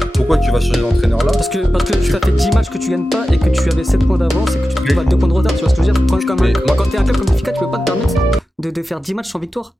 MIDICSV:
0, 0, Header, 1, 7, 480
1, 0, Start_track
1, 0, Tempo, 594059
1, 118, Time_signature, 4, 2, 24, 8
1, 6778, End_track
2, 0, Start_track
2, 0, Title_t, "Synth keys"
2, 0, Program_c, 0, 88
2, 6586, Note_on_c, 0, 74, 93
2, 6778, Note_off_c, 0, 74, 0
2, 6778, End_track
3, 0, Start_track
3, 0, Title_t, "Vibraphone"
3, 0, Program_c, 1, 11
3, 118, Note_on_c, 1, 68, 80
3, 219, Note_off_c, 1, 68, 0
3, 252, Note_on_c, 1, 77, 97
3, 332, Note_off_c, 1, 77, 0
3, 492, Note_on_c, 1, 65, 75
3, 546, Note_off_c, 1, 65, 0
3, 598, Note_on_c, 1, 65, 84
3, 666, Note_off_c, 1, 65, 0
3, 732, Note_on_c, 1, 65, 74
3, 764, Note_off_c, 1, 65, 0
3, 972, Note_on_c, 1, 68, 78
3, 1052, Note_off_c, 1, 68, 0
3, 1078, Note_on_c, 1, 77, 97
3, 1179, Note_off_c, 1, 77, 0
3, 1318, Note_on_c, 1, 65, 75
3, 1386, Note_off_c, 1, 65, 0
3, 1452, Note_on_c, 1, 65, 74
3, 1506, Note_off_c, 1, 65, 0
3, 1558, Note_on_c, 1, 65, 83
3, 1599, Note_off_c, 1, 65, 0
3, 1798, Note_on_c, 1, 68, 78
3, 1899, Note_off_c, 1, 68, 0
3, 1932, Note_on_c, 1, 77, 103
3, 2012, Note_off_c, 1, 77, 0
3, 2172, Note_on_c, 1, 60, 73
3, 2226, Note_off_c, 1, 60, 0
3, 2278, Note_on_c, 1, 60, 76
3, 2346, Note_off_c, 1, 60, 0
3, 2412, Note_on_c, 1, 60, 73
3, 2444, Note_off_c, 1, 60, 0
3, 2652, Note_on_c, 1, 63, 75
3, 2732, Note_off_c, 1, 63, 0
3, 2758, Note_on_c, 1, 72, 97
3, 2860, Note_off_c, 1, 72, 0
3, 2998, Note_on_c, 1, 60, 81
3, 3066, Note_off_c, 1, 60, 0
3, 3132, Note_on_c, 1, 60, 72
3, 3186, Note_off_c, 1, 60, 0
3, 3238, Note_on_c, 1, 60, 75
3, 3278, Note_off_c, 1, 60, 0
3, 3478, Note_on_c, 1, 63, 84
3, 3579, Note_off_c, 1, 63, 0
3, 3612, Note_on_c, 1, 72, 103
3, 3692, Note_off_c, 1, 72, 0
3, 3852, Note_on_c, 1, 60, 77
3, 3906, Note_off_c, 1, 60, 0
3, 3958, Note_on_c, 1, 60, 80
3, 4026, Note_off_c, 1, 60, 0
3, 4092, Note_on_c, 1, 60, 75
3, 4124, Note_off_c, 1, 60, 0
3, 4332, Note_on_c, 1, 63, 72
3, 4412, Note_off_c, 1, 63, 0
3, 4438, Note_on_c, 1, 72, 102
3, 4539, Note_off_c, 1, 72, 0
3, 4678, Note_on_c, 1, 60, 73
3, 4746, Note_off_c, 1, 60, 0
3, 4812, Note_on_c, 1, 60, 75
3, 4866, Note_off_c, 1, 60, 0
3, 4918, Note_on_c, 1, 60, 83
3, 4959, Note_off_c, 1, 60, 0
3, 5158, Note_on_c, 1, 67, 101
3, 5226, Note_off_c, 1, 67, 0
3, 5292, Note_on_c, 1, 72, 98
3, 5346, Note_off_c, 1, 72, 0
3, 5532, Note_on_c, 1, 60, 96
3, 5564, Note_off_c, 1, 60, 0
3, 5638, Note_on_c, 1, 60, 77
3, 5706, Note_off_c, 1, 60, 0
3, 5773, Note_on_c, 1, 67, 77
3, 5826, Note_off_c, 1, 67, 0
3, 6012, Note_on_c, 1, 74, 71
3, 6092, Note_off_c, 1, 74, 0
3, 6118, Note_on_c, 1, 82, 96
3, 6220, Note_off_c, 1, 82, 0
3, 6252, Note_on_c, 1, 77, 76
3, 6332, Note_off_c, 1, 77, 0
3, 6358, Note_on_c, 1, 70, 82
3, 6426, Note_off_c, 1, 70, 0
3, 6492, Note_on_c, 1, 70, 73
3, 6546, Note_off_c, 1, 70, 0
3, 6778, End_track
4, 0, Start_track
4, 0, Title_t, "Analog synth pad"
4, 0, Program_c, 2, 89
4, 5878, Note_on_c, 2, 48, 87
4, 6105, Note_on_c, 2, 53, 70
4, 6576, Note_on_c, 2, 68, 88
4, 6778, Note_off_c, 2, 48, 0
4, 6778, Note_off_c, 2, 53, 0
4, 6778, Note_off_c, 2, 68, 0
4, 6778, End_track
5, 0, Start_track
5, 0, Title_t, "Acid bass"
5, 0, Program_c, 3, 38
5, 253, Note_on_c, 3, 29, 99
5, 660, Note_off_c, 3, 29, 0
5, 732, Note_on_c, 3, 29, 80
5, 802, Note_off_c, 3, 29, 0
5, 838, Note_on_c, 3, 29, 99
5, 1139, Note_off_c, 3, 29, 0
5, 1318, Note_on_c, 3, 27, 91
5, 1486, Note_off_c, 3, 27, 0
5, 1558, Note_on_c, 3, 29, 101
5, 1726, Note_off_c, 3, 29, 0
5, 1798, Note_on_c, 3, 36, 96
5, 1967, Note_off_c, 3, 36, 0
5, 2038, Note_on_c, 3, 36, 100
5, 2127, Note_off_c, 3, 36, 0
5, 2652, Note_on_c, 3, 36, 82
5, 2722, Note_off_c, 3, 36, 0
5, 2758, Note_on_c, 3, 36, 96
5, 3059, Note_off_c, 3, 36, 0
5, 3132, Note_on_c, 3, 31, 102
5, 3238, Note_on_c, 3, 34, 100
5, 3250, Note_off_c, 3, 31, 0
5, 3372, Note_on_c, 3, 36, 87
5, 3384, Note_off_c, 3, 34, 0
5, 3901, Note_off_c, 3, 36, 0
5, 4092, Note_on_c, 3, 36, 95
5, 4499, Note_off_c, 3, 36, 0
5, 4572, Note_on_c, 3, 36, 81
5, 4642, Note_off_c, 3, 36, 0
5, 4678, Note_on_c, 3, 36, 101
5, 4979, Note_off_c, 3, 36, 0
5, 5158, Note_on_c, 3, 34, 95
5, 5326, Note_off_c, 3, 34, 0
5, 5398, Note_on_c, 3, 36, 100
5, 5566, Note_off_c, 3, 36, 0
5, 5638, Note_on_c, 3, 31, 99
5, 5806, Note_off_c, 3, 31, 0
5, 5878, Note_on_c, 3, 34, 102
5, 5967, Note_off_c, 3, 34, 0
5, 6492, Note_on_c, 3, 34, 82
5, 6562, Note_off_c, 3, 34, 0
5, 6598, Note_on_c, 3, 34, 99
5, 6778, Note_off_c, 3, 34, 0
5, 6778, End_track
6, 0, Start_track
6, 0, Title_t, "Percussion blips"
6, 12, Note_on_c, 9, 76, 54
6, 93, Note_off_c, 9, 76, 0
6, 972, Note_on_c, 9, 76, 50
6, 1053, Note_off_c, 9, 76, 0
6, 1452, Note_on_c, 9, 76, 63
6, 1533, Note_off_c, 9, 76, 0
6, 1798, Note_on_c, 9, 76, 60
6, 1879, Note_off_c, 9, 76, 0
6, 2892, Note_on_c, 9, 76, 50
6, 2973, Note_off_c, 9, 76, 0
6, 3613, Note_on_c, 9, 76, 78
6, 3693, Note_off_c, 9, 76, 0
6, 3853, Note_on_c, 9, 76, 49
6, 3933, Note_off_c, 9, 76, 0
6, 4812, Note_on_c, 9, 76, 48
6, 4893, Note_off_c, 9, 76, 0
6, 5292, Note_on_c, 9, 76, 61
6, 5373, Note_off_c, 9, 76, 0
6, 5772, Note_on_c, 9, 76, 54
6, 5853, Note_off_c, 9, 76, 0
6, 6732, Note_on_c, 9, 76, 50
6, 6778, Note_off_c, 9, 76, 0
6, 6778, End_track
7, 0, Start_track
7, 0, Title_t, "Drums"
7, 12, Note_on_c, 9, 42, 37
7, 93, Note_off_c, 9, 42, 0
7, 118, Note_on_c, 9, 36, 107
7, 118, Note_on_c, 9, 42, 82
7, 199, Note_off_c, 9, 36, 0
7, 199, Note_off_c, 9, 42, 0
7, 598, Note_on_c, 9, 38, 124
7, 598, Note_on_c, 9, 42, 80
7, 679, Note_off_c, 9, 38, 0
7, 679, Note_off_c, 9, 42, 0
7, 732, Note_on_c, 9, 36, 110
7, 813, Note_off_c, 9, 36, 0
7, 838, Note_on_c, 9, 36, 106
7, 919, Note_off_c, 9, 36, 0
7, 972, Note_on_c, 9, 42, 52
7, 1043, Note_off_c, 9, 42, 0
7, 1043, Note_on_c, 9, 42, 42
7, 1078, Note_off_c, 9, 42, 0
7, 1078, Note_on_c, 9, 42, 83
7, 1123, Note_off_c, 9, 42, 0
7, 1123, Note_on_c, 9, 42, 34
7, 1204, Note_off_c, 9, 42, 0
7, 1505, Note_on_c, 9, 42, 57
7, 1558, Note_off_c, 9, 42, 0
7, 1558, Note_on_c, 9, 38, 127
7, 1558, Note_on_c, 9, 42, 86
7, 1639, Note_off_c, 9, 38, 0
7, 1639, Note_off_c, 9, 42, 0
7, 1692, Note_on_c, 9, 42, 39
7, 1773, Note_off_c, 9, 42, 0
7, 1932, Note_on_c, 9, 42, 37
7, 2013, Note_off_c, 9, 42, 0
7, 2038, Note_on_c, 9, 36, 110
7, 2038, Note_on_c, 9, 42, 80
7, 2119, Note_off_c, 9, 36, 0
7, 2119, Note_off_c, 9, 42, 0
7, 2518, Note_on_c, 9, 38, 120
7, 2518, Note_on_c, 9, 42, 80
7, 2599, Note_off_c, 9, 38, 0
7, 2599, Note_off_c, 9, 42, 0
7, 2652, Note_on_c, 9, 36, 108
7, 2733, Note_off_c, 9, 36, 0
7, 2758, Note_on_c, 9, 36, 107
7, 2839, Note_off_c, 9, 36, 0
7, 2892, Note_on_c, 9, 42, 52
7, 2973, Note_off_c, 9, 42, 0
7, 2998, Note_on_c, 9, 42, 81
7, 3079, Note_off_c, 9, 42, 0
7, 3238, Note_on_c, 9, 36, 87
7, 3319, Note_off_c, 9, 36, 0
7, 3478, Note_on_c, 9, 38, 125
7, 3478, Note_on_c, 9, 42, 83
7, 3559, Note_off_c, 9, 38, 0
7, 3559, Note_off_c, 9, 42, 0
7, 3613, Note_on_c, 9, 42, 38
7, 3693, Note_off_c, 9, 42, 0
7, 3853, Note_on_c, 9, 42, 37
7, 3933, Note_off_c, 9, 42, 0
7, 3958, Note_on_c, 9, 36, 106
7, 3958, Note_on_c, 9, 42, 78
7, 4039, Note_off_c, 9, 36, 0
7, 4039, Note_off_c, 9, 42, 0
7, 4438, Note_on_c, 9, 38, 122
7, 4438, Note_on_c, 9, 42, 74
7, 4519, Note_off_c, 9, 38, 0
7, 4519, Note_off_c, 9, 42, 0
7, 4572, Note_on_c, 9, 36, 110
7, 4653, Note_off_c, 9, 36, 0
7, 4812, Note_on_c, 9, 42, 52
7, 4893, Note_off_c, 9, 42, 0
7, 4918, Note_on_c, 9, 42, 77
7, 4999, Note_off_c, 9, 42, 0
7, 5158, Note_on_c, 9, 42, 36
7, 5239, Note_off_c, 9, 42, 0
7, 5398, Note_on_c, 9, 38, 125
7, 5398, Note_on_c, 9, 42, 80
7, 5479, Note_off_c, 9, 38, 0
7, 5479, Note_off_c, 9, 42, 0
7, 5532, Note_on_c, 9, 42, 34
7, 5585, Note_off_c, 9, 42, 0
7, 5585, Note_on_c, 9, 42, 28
7, 5638, Note_off_c, 9, 42, 0
7, 5638, Note_on_c, 9, 42, 23
7, 5705, Note_off_c, 9, 42, 0
7, 5705, Note_on_c, 9, 42, 19
7, 5772, Note_off_c, 9, 42, 0
7, 5772, Note_on_c, 9, 42, 34
7, 5798, Note_off_c, 9, 42, 0
7, 5798, Note_on_c, 9, 42, 28
7, 5842, Note_off_c, 9, 42, 0
7, 5842, Note_on_c, 9, 42, 22
7, 5878, Note_off_c, 9, 42, 0
7, 5878, Note_on_c, 9, 36, 106
7, 5878, Note_on_c, 9, 42, 75
7, 5922, Note_off_c, 9, 42, 0
7, 5922, Note_on_c, 9, 42, 15
7, 5958, Note_off_c, 9, 42, 0
7, 5958, Note_on_c, 9, 42, 13
7, 5959, Note_off_c, 9, 36, 0
7, 6039, Note_off_c, 9, 42, 0
7, 6358, Note_on_c, 9, 38, 117
7, 6358, Note_on_c, 9, 42, 72
7, 6439, Note_off_c, 9, 38, 0
7, 6439, Note_off_c, 9, 42, 0
7, 6492, Note_on_c, 9, 36, 103
7, 6573, Note_off_c, 9, 36, 0
7, 6598, Note_on_c, 9, 36, 101
7, 6679, Note_off_c, 9, 36, 0
7, 6732, Note_on_c, 9, 42, 49
7, 6778, Note_off_c, 9, 42, 0
7, 6778, End_track
0, 0, End_of_file